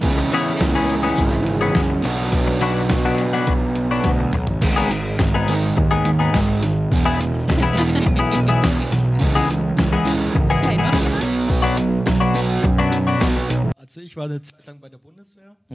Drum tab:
CC |----------------|----------------|x---------------|----------------|
HH |x-x-x-x-x-x-x-x-|x-x-x-x-x-x-x-x-|--x---x---x---x-|--x---x---x---x-|
SD |----o-------o---|----o-------o---|----o-------o-o-|----o-------o-o-|
T2 |----------------|--------------o-|----------------|----------------|
FT |----------------|---------------o|----------------|----------------|
BD |o---o---o---o---|o---o---o---o---|o---o---o---o---|o---o---o---o---|

CC |----------------|----------------|
HH |--x---x---x---x-|--x---x---x---x-|
SD |----o-------o---|----o-------o---|
T2 |----------------|----------------|
FT |----------------|----------------|
BD |o---o---o---o---|o---o---o---o---|